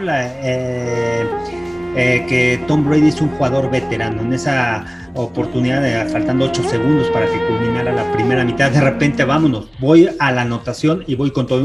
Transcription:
0.48 F2
0.84 A#4
1.32 G#4
1.52 F4
2.61 F4
2.71 G#4
2.79 F4
2.87 G#4
2.93 F4
3.02 G#4
3.09 F4
3.17 G#4
3.25 F4
3.32 G#4
3.42 F4
3.50 G#4
3.58 F4
3.66 G#4
3.78 F4
3.83 G#4
3.91 F4
4.00 G#4
4.10 F4
5.20 F2
5.36 D#4
5.44 F4
5.52 D#4
5.62 F4
5.69 D#4
5.78 F4
5.85 D#4
5.92 F4
6.01 D#4
6.28 F4
6.70 A#4
7.91 G#4
8.25 F4
8.63 A#3

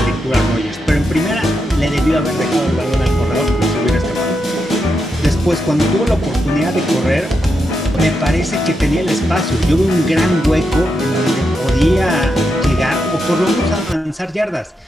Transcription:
Already playing: G#1 F#3 A#3 C4 F#4 A#4 D#5
0.32 G#1 F#3 A#3 C4 D#4 F#4 A#4 C5 D#5, kick, snare, crash
0.87 E1 E3 F#3 G#3 B3 D#4, kick, closed hi-hat
1.04 closed hi-hat
1.15 B3 E4 G#4 D#5, muted clean electric guitar stroke, closed hi-hat
1.29 F#3 G#3 B3 D#4, muted picked electric bass stroke
1.41 G#1 B3 D#4 E4 G#4 D#5, snare, closed hi-hat
1.57 G#3
1.69 E2 F#3 G#3 B3 D#4 E4, muted clean electric guitar stroke, kick, closed hi-hat
1.78 D#4
1.84 G#3 E4, snare
1.97 B3, kick, closed hi-hat
2.10 B3 E4 G#4 D#5
2.24 F#3 G#3 B3 D#4 F#4, muted clean electric guitar stroke, closed hi-hat
2.37 G#3 B3 E4 G#4 D#5, snare
2.51 F#3 G#3 B3 D#4 E4, snare, closed hi-hat
2.67 E2 F#3
2.73 B4
2.79 B3 G#4, muted clean electric guitar stroke, open hi-hat
2.93 D#1 G#3, kick
3.06 E1 E3 F#3 G#3 B3 D#4, kick, closed hi-hat
3.21 muted clean electric guitar stroke
3.32 G#3 B3 E4 G#4 D#5, closed hi-hat
3.48 F#3 G#3 B3 D#4, muted picked electric bass stroke, kick
3.60 G#1 B3 E4 G#4 D#5, snare, closed hi-hat
3.75 B3 E4 G#4 D#5
3.88 E2 F#3 G#3 B3 D#4 B4, muted clean electric guitar stroke, kick, closed hi-hat
4.03 G#3, snare
4.15 B3 E4 G#4 B4 E5, closed hi-hat
4.30 F#3
4.43 F#3 G#3 B3 D#4, muted clean electric guitar stroke, snare, closed hi-hat
4.57 G#3
4.69 F#3 G#3 B3 E4 F#4 G#4 D#5, muted clean electric guitar stroke, snare, closed hi-hat
4.83 E2 F#3 B3 E4 G#4 D#5
4.97 G#3 B3 D#4, snare, open hi-hat
5.12 D#1, snare
5.24 E1 E3 F#3 G#3 B3 E4, kick, closed hi-hat
5.40 closed hi-hat
5.51 B3 D#4 E4 G#4 D#5, muted clean electric guitar stroke, closed hi-hat
5.66 F#3 G#3 B3 D#4, muted picked electric bass stroke
5.79 G#1 B3 E4 G#4 D#5, snare, closed hi-hat
5.94 G#3
6.07 E2 F#3 G#3 B3 D#4, muted clean electric guitar stroke, kick, closed hi-hat
6.22 G#3, snare
6.34 B3, kick, closed hi-hat
6.48 B3 E4 G#4 D#5
6.61 F#3 G#3 B3 C#4, muted clean electric guitar stroke, closed hi-hat
6.74 G#3 B3 E4 G#4 D#5, snare
6.88 F#3 G#3 B3 F#4, snare, closed hi-hat
7.03 E2 F#3
7.16 B3 D#4, muted clean electric guitar stroke, open hi-hat
7.30 D#1 G#3, kick
7.43 E1 E3 F#3 G#3 B3 C#4, kick, closed hi-hat
7.58 muted clean electric guitar stroke, closed hi-hat
7.69 G#3 B3 E4 G#4 D#5, closed hi-hat
7.85 F#3 G#3 B3 D#4, muted picked electric bass stroke, kick
7.97 G#1 B3 E4 G#4 D#5, snare, closed hi-hat
8.12 B3 E4 G#4 D#5
8.26 E2 F#3 G#3 B3 E4, muted clean electric guitar stroke, kick, snare, closed hi-hat
8.40 G#3, snare
8.52 B3 E4 G#4 E5, closed hi-hat
8.68 F#3
8.80 F#3 G#3 B3 D#4, muted clean electric guitar stroke, kick, snare, closed hi-hat
8.96 G#3
9.07 F#3 G#3 B3 E4, muted clean electric guitar stroke, snare, closed hi-hat
9.22 E2 F#3
9.34 G#3 B3 E4 G#4 D#5, snare, open hi-hat
9.50 D#1, snare
9.62 E1 E3 F#3 G#3 B3 E4, kick, closed hi-hat
9.78 closed hi-hat
9.88 B3 D#4 E4 G#4 D#5, muted clean electric guitar stroke, closed hi-hat
10.04 F#3 G#3 B3 D#4, muted picked electric bass stroke
10.16 G#1 B3 E4 G#4 D#5, snare, closed hi-hat
10.32 G#3 E4 B4
10.44 E2 F#3 G#3 B3 E4 F#4, muted clean electric guitar stroke, kick, closed hi-hat
10.59 G#3, snare
10.71 G#3 B3 E4 B4, kick, closed hi-hat
10.85 B3 E4 G#4 D#5
10.98 F#3 G#3 B3 D#4 E4 G#4 B4, muted clean electric guitar stroke, closed hi-hat
11.12 G#3 B3 E4 G#4 B4 D#5, snare
11.26 F#3 G#3 B3 F#4, snare, closed hi-hat
11.41 E2 F#3
11.54 B3 D#4 B4, muted clean electric guitar stroke, open hi-hat
11.68 D#1 G#3, kick
11.80 E1 E3 F#3 G#3 B3 F#4, kick, closed hi-hat
11.95 muted clean electric guitar stroke, closed hi-hat
12.03 C#5
12.07 G#3 B3 D#4 E4 G#4 B4 D#5, closed hi-hat
12.23 F#3 G#3 B3 D#4, muted picked electric bass stroke, kick
12.36 G#1 B3 E4 G#4 D#5, snare, closed hi-hat
12.51 G#3 B3 E4 G#4 B4 D#5
12.63 E2 F#3 G#3 B3 D#4 D#5, muted clean electric guitar stroke, kick, snare, closed hi-hat
12.78 G#3, snare
12.91 G#3 B3 E4 G#4 B4 D#5 E5, closed hi-hat
13.06 F#3
13.19 F#3 G#3 B3 D#4 E4 B4, muted clean electric guitar stroke, snare, closed hi-hat
13.33 G#3 E4 B4
13.45 F#3 G#3 B3 D#4 E4 G#4 D#5, muted clean electric guitar stroke, snare, closed hi-hat
13.59 E2 F#3 B3 E4 G#4 D#5
13.73 G#3 B3 E4, snare, open hi-hat
13.89 D#1, snare

